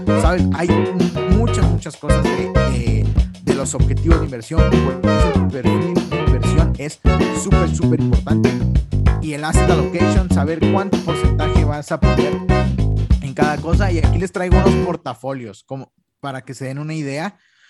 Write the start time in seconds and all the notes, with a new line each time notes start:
0.06 G#2 A#4 C5 D#5, open hi-hat
0.22 kick, snare, closed hi-hat, high conga
0.37 F#2, closed hi-hat, muted conga
0.54 snare, closed hi-hat, muted conga
0.68 G#2 F#4 A#4 C5, closed hi-hat, high conga
0.85 closed hi-hat
1.00 snare, tambourine, muted conga, high conga
1.15 F#4 A#4 D#5, closed hi-hat, low conga
1.30 G#1, kick, closed hi-hat, low conga
1.47 G1 F#4 A#4 D#5, closed hi-hat
1.62 G#1, kick, closed hi-hat, muted conga
1.78 closed hi-hat, muted conga
1.94 closed hi-hat
2.08 C2 A#4 C5 D#5, kick, closed hi-hat, high conga
2.22 F#4 A#4 C5, snare, tambourine, high conga
2.39 closed hi-hat, muted conga, high conga
2.55 C2 A#4 C5 D#5, kick, open hi-hat
2.70 snare, closed hi-hat, high conga
2.85 G#1, closed hi-hat, muted conga
3.02 snare, closed hi-hat, muted conga
3.16 kick, closed hi-hat, high conga
3.34 closed hi-hat
3.47 snare, tambourine, high conga
3.63 closed hi-hat, muted conga, low conga
3.79 G#1, kick, closed hi-hat, low conga
3.96 G1, closed hi-hat
4.10 G#1, kick, closed hi-hat
4.26 closed hi-hat, muted conga
4.43 closed hi-hat
4.57 C2 A#4 C5 D#5, kick, closed hi-hat, high conga
4.71 D#2 F#4 A#4 C5, snare, tambourine, high conga
4.88 closed hi-hat, high conga
5.03 G#2 A#4 C5 D#5, open hi-hat
5.19 kick, snare, closed hi-hat, high conga
5.34 F#2, closed hi-hat
5.50 snare, closed hi-hat, muted conga
5.64 G#2 F#4 A#4 C5, closed hi-hat, high conga
5.81 closed hi-hat
5.95 snare, tambourine, muted conga, high conga
6.11 F#4 A#4 D#5, closed hi-hat, low conga
6.27 G#1, kick, closed hi-hat, low conga
6.43 A#1 F#4 A#4 D#5, closed hi-hat
6.57 B1, kick, closed hi-hat, muted conga
6.74 closed hi-hat, muted conga
6.90 closed hi-hat
7.05 D#2 F#4 A4 C#5, kick, closed hi-hat, high conga
7.19 D#4 A4 C#5, snare, tambourine, high conga
7.36 muted conga, high conga
7.51 D#2 F#4 A4 C#5, kick, open hi-hat
7.67 snare, closed hi-hat, high conga
7.81 B2, closed hi-hat
7.99 B2, snare
8.13 kick, closed hi-hat, high conga
8.30 A2, closed hi-hat
8.44 B2, snare, tambourine, muted conga, high conga
8.60 B1, closed hi-hat, muted conga, low conga
8.75 kick, closed hi-hat, low conga
8.91 G1, closed hi-hat
9.06 G#1, kick, closed hi-hat, muted conga
9.22 closed hi-hat, muted conga
9.38 closed hi-hat
9.53 C2 D#4 F#4 C5, kick, closed hi-hat, high conga
9.67 D#2 F#4 A#4 C5, snare, tambourine, muted conga, high conga
9.84 muted conga, high conga
9.99 G#2 D#4 F#4 C5, open hi-hat
10.15 kick, snare, closed hi-hat, high conga
10.30 F#2, closed hi-hat, muted conga
10.47 snare, closed hi-hat, muted conga
10.61 G#2 F#4 A#4 C5, closed hi-hat, high conga
10.78 closed hi-hat
10.92 snare, tambourine, high conga
11.08 F#4 A#4 D#5, closed hi-hat, low conga
11.23 G#1, kick, closed hi-hat, low conga
11.40 G1 F#4 A#4 D#5, closed hi-hat
11.55 G#1, kick, closed hi-hat, muted conga
11.73 closed hi-hat
11.87 closed hi-hat
12.02 C2 D#4 F#4 C5, kick, closed hi-hat, high conga
12.17 F#4 A#4 C5, snare, tambourine, high conga
12.33 muted conga, high conga
12.49 C2 D#4 F#4 C5, kick, open hi-hat
12.64 snare, closed hi-hat, high conga
12.78 G#1, closed hi-hat, muted conga
12.96 snare, closed hi-hat
13.10 kick, closed hi-hat, high conga
13.26 closed hi-hat
13.41 snare, tambourine, muted conga, high conga
13.57 closed hi-hat, muted conga, low conga
13.72 G#1, kick, closed hi-hat, low conga
13.89 G1, closed hi-hat
14.04 G#1, kick, closed hi-hat
14.20 closed hi-hat, muted conga
14.35 closed hi-hat
14.51 C2 D#4 F#4 C5, kick, closed hi-hat, high conga
14.65 D#2 F#4 A#4 C5, snare, tambourine, high conga
14.82 closed hi-hat, muted conga, high conga